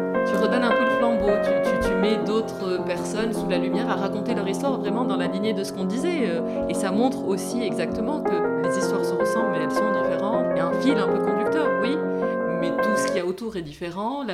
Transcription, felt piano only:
0.00 0.33 F#2 medium
0.00 0.33 C#3 medium
0.00 0.71 F#3 medium
0.14 1.08 A#3 medium
0.33 0.69 F#2 medium
0.52 1.46 C#4 medium
0.70 1.45 F#2 medium
0.89 1.84 C#3 medium
1.27 2.22 F#3 loud
1.46 1.82 F#2 medium
1.65 2.22 A#3 medium
1.84 2.22 F#2 medium
2.03 2.22 C#4 medium
2.21 2.95 F2 medium
2.41 3.35 C3 medium
2.78 3.72 F3 medium
2.97 3.33 F2 medium
3.16 4.10 G#3 medium
3.35 3.71 F2 medium
3.54 4.48 C4 medium
3.73 4.46 F2 medium
3.91 4.86 C3 medium
4.29 5.23 F3 loud
4.48 4.84 F2 medium
4.67 5.23 G#3 medium
4.86 5.23 F2 medium
5.05 5.23 C4 medium
5.24 5.97 F#2 medium
5.42 6.37 C#3 medium
5.80 6.74 F#3 medium
5.99 6.35 F#2 medium
6.18 7.12 A#3 medium
6.37 6.73 F#2 medium
6.56 7.50 C#4 medium
6.74 7.49 F#2 medium
6.93 7.88 C#3 medium
7.31 8.25 F#3 loud
7.50 7.86 F#2 medium
7.69 8.25 A#3 medium
7.88 8.25 F#2 medium
8.07 8.25 C#4 medium
8.25 8.99 F2 medium
8.44 9.39 C3 medium
8.82 9.76 F3 loud
9.01 9.37 F2 medium
9.20 10.14 G#3 medium
9.39 9.75 F2 medium
9.57 10.52 C4 medium
9.76 10.50 F2 medium
9.95 10.89 C3 medium
10.33 11.27 F3 loud
10.52 10.88 F2 medium
10.71 11.27 G#3 medium
10.89 11.27 F2 medium
11.08 11.27 C4 medium
11.27 12.01 F#2 medium
11.46 12.40 C#3 medium
11.84 12.78 F#3 medium
12.03 12.39 F#2 medium
12.21 13.16 A#3 medium
12.40 12.76 F#2 medium
12.59 13.19 C#4 medium
12.78 13.19 F#2 medium
12.97 13.19 C#3 medium

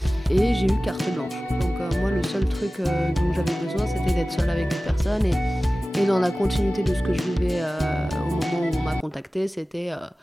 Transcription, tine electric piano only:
0.00 0.19 C#3 medium
0.00 0.19 D3 loud
0.00 0.19 E4 medium
0.00 0.20 F#4 loud
0.36 0.82 B2 loud
0.36 0.83 B3 medium
0.36 0.83 D4 medium
0.36 0.83 A4 loud
0.87 1.43 B2 medium
0.87 1.43 B3 medium
0.87 1.44 D4 medium
0.87 1.44 A4 loud
1.49 2.05 B2 medium
1.49 2.05 B3 medium
1.49 2.06 D4 medium
1.49 2.06 A4 loud
2.09 2.66 B2 loud
2.09 2.66 B3 medium
2.09 2.67 D4 medium
2.09 2.67 A4 loud
2.83 3.30 D3 medium
2.83 3.30 C#4 medium
2.83 3.30 E4 medium
2.83 3.31 F#4 loud
3.34 3.90 D3 medium
3.34 3.91 C#4 medium
3.34 3.91 E4 medium
3.34 3.91 F#4 loud
3.97 4.36 D3 medium
3.97 4.37 C#4 medium
3.97 4.37 E4 medium
3.97 4.38 F#4 loud
4.57 5.14 C#3 medium
4.57 5.13 D3 loud
4.57 5.14 E4 medium
4.57 5.15 F#4 loud
5.31 5.77 B2 medium
5.31 5.77 B3 medium
5.31 5.78 D4 medium
5.31 5.78 A4 loud
5.81 6.38 B2 medium
5.81 6.38 B3 medium
5.81 6.38 D4 medium
5.81 6.39 A4 loud
6.44 7.00 B2 medium
6.44 7.00 B3 medium
6.44 7.00 D4 medium
6.44 7.01 A4 loud
7.04 7.61 B2 loud
7.04 7.61 B3 medium
7.04 7.62 D4 medium
7.04 7.62 A4 loud
7.78 8.24 D3 medium
7.78 8.25 C#4 medium
7.78 8.25 E4 medium
7.78 8.26 F#4 loud
8.29 8.85 D3 medium
8.29 8.85 C#4 medium
8.29 8.86 E4 medium
8.29 8.86 F#4 loud
8.91 9.00 D3 medium
8.91 9.00 C#4 medium
8.91 9.00 E4 medium
8.91 9.00 F#4 loud

